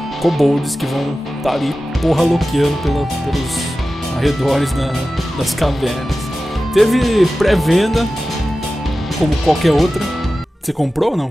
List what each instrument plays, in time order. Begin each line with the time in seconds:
Already playing: overdriven electric guitar D3 A3 C4 F#4, lead electric guitar A4
0.11 overdriven electric guitar D3 A3 C4
0.34 overdriven electric guitar D3 A3 C4 F#4
0.57 overdriven electric guitar D3 A3
0.80 overdriven electric guitar D3 A3 C4 F#4
1.03 overdriven electric guitar D3 A3
1.25 overdriven electric guitar D3 A3 C4 F#4
1.48 overdriven electric guitar D3 A3 C4
1.71 overdriven electric guitar D3 A3 C4 F#4
1.94 overdriven electric guitar E2 B2 E3, fingered electric bass E2, kick
2.17 overdriven electric guitar E2 B2 E3 G3 B3 E4, lead electric guitar G4, closed hi-hat
2.41 overdriven electric guitar E2 B2, fingered electric bass D3, lead electric guitar A4, kick, snare
2.64 overdriven electric guitar E2 B2 E3 G3 B3 E4, fingered electric bass E2, closed hi-hat
2.87 overdriven electric guitar E2 B2, lead electric guitar G4, kick
3.10 overdriven electric guitar E2 B2 E3 G3 B3 E4, fingered electric bass E2, closed hi-hat
3.33 overdriven electric guitar E2 B2 E3, lead electric guitar B4, kick, snare
3.56 overdriven electric guitar E2 B2 E3 G3 B3 E4, snare, closed hi-hat
3.78 overdriven electric guitar E2 B2 E3, fingered electric bass E2, lead electric guitar D5, kick
4.02 overdriven electric guitar E2 B2 E3 G3 B3 E4, closed hi-hat
4.25 overdriven electric guitar E2 B2, fingered electric bass D3, lead electric guitar E5, kick, snare
4.48 overdriven electric guitar E2 B2 E3 G3 B3 E4, fingered electric bass E2, closed hi-hat
4.71 overdriven electric guitar E2 B2, kick
4.94 overdriven electric guitar E2 B2 E3 G3 B3 E4, fingered electric bass E2, closed hi-hat
5.16 overdriven electric guitar E2 B2 E3, kick, snare
5.40 overdriven electric guitar E2 B2 E3 G3 B3 E4, snare, closed hi-hat
5.63 fingered electric bass D2, overdriven electric guitar D3 A3 C4, kick
5.86 overdriven electric guitar D3 A3 C4 F#4, lead electric guitar D5, closed hi-hat
6.09 fingered electric bass C3, overdriven electric guitar D3 A3, kick, snare
6.32 fingered electric bass D2, overdriven electric guitar D3 A3 C4 F#4, closed hi-hat
6.56 overdriven electric guitar D3 A3, lead electric guitar C5, kick
6.78 fingered electric bass D2, overdriven electric guitar D3 A3 C4 F#4, closed hi-hat
7.01 overdriven electric guitar D3 A3 C4, kick, snare
7.24 overdriven electric guitar D3 A3 C4 F#4, lead electric guitar B4, snare, closed hi-hat
7.47 fingered electric bass D2, overdriven electric guitar D3 A3 C4, lead electric guitar A4, kick
7.70 overdriven electric guitar D3 A3 C4 F#4, closed hi-hat
7.94 fingered electric bass C3, overdriven electric guitar D3 A3, kick, snare
8.16 fingered electric bass D2, overdriven electric guitar D3 A3 C4 F#4, closed hi-hat
8.29 snare
8.40 overdriven electric guitar D3 A3, kick
8.62 fingered electric bass D2, overdriven electric guitar D3 A3 C4 F#4, closed hi-hat
8.85 overdriven electric guitar D3 A3 C4, kick, high tom
8.98 mid tom
9.08 overdriven electric guitar D3 A3 C4 F#4, snare
9.21 floor tom
9.32 overdriven electric guitar E2 B2 E3, fingered electric bass E2, kick, crash
9.54 overdriven electric guitar E2 B2 E3 G3 B3 E4, lead electric guitar D5, closed hi-hat
9.78 overdriven electric guitar E2 B2, fingered electric bass D3, lead electric guitar E5, kick, snare
10.00 overdriven electric guitar E2 B2 E3 G3 B3 E4, fingered electric bass E2, closed hi-hat
10.24 overdriven electric guitar E2 B2, kick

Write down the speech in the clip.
kobolds que vão estar tá ali porra loqueando pela, pelos arredores da, das cavernas. Teve pré-venda, como qualquer outra. Você comprou ou não?